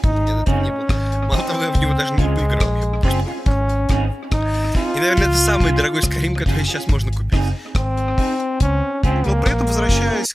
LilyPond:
<<
  \new Staff \with { instrumentName = "Clean electric guitar" } { \time 4/4 \key des \major \tempo 4 = 70 r8 <c' ees' aes'>16 r8. <c' ees' aes'>16 r8. <des' f' aes'>16 r8. <des' f' aes'>16 <des' f' aes'>16 | r8 <c' ees' aes'>16 r8. <c' ees' aes'>16 r8. <des' f' aes'>16 r8. <des' f' aes'>16 <des' f' aes'>16 | r8 <c' ees' aes'>16 r8. <c' ees' aes'>16 r8. <des' f' aes'>16 r8. <des' f' aes'>16 <des' f' aes'>16 | }
  \new Staff \with { instrumentName = "Trombone" } { \time 4/4 \key des \major ees'8 des'4 c'4 aes4 c'8 | des'8. r16 ees'8 f'2 r8 | r4 c'4 des'8 c'16 bes4~ bes16 | }
  \new Staff \with { instrumentName = "Fingered electric bass" } { \clef bass \time 4/4 \key des \major aes,,8 ges,,16 r16 aes,,8 r8 des,16 r16 des,16 des,16 bes,,8 ges,,16 r16 | aes,,8 aes,,16 r16 aes,,8 r8 des,8 c,16 r16 des,8 ges,,16 r16 | aes,,8 ges,,16 r16 aes,,8 r8 des,16 r16 des,16 des,16 bes,,8 ges,,16 r16 | }
  \new DrumStaff \with { instrumentName = "Drums" } \drummode { \time 4/4 <hh bd>16 hh16 <hh bd>8 <hh bd ss>16 hh16 <hho bd>16 hh16 <hh bd>8 <hh bd>16 hh16 <hh bd ss>16 hh16 <hho bd>8 | <hh bd>16 hh16 <hh bd ss>8 <hh bd ss>16 hh16 <hho bd>16 hh16 <hh bd>8 <hh bd>16 hh16 <hh bd ss>16 hh16 <hho bd>8 | <hh bd>16 hh16 <hho bd ss>8 <hh bd ss>16 hh16 <hho bd>16 hh16 <hh bd>8 <hh bd>16 hh16 <hh bd ss>16 hh16 <hho bd>8 | }
>>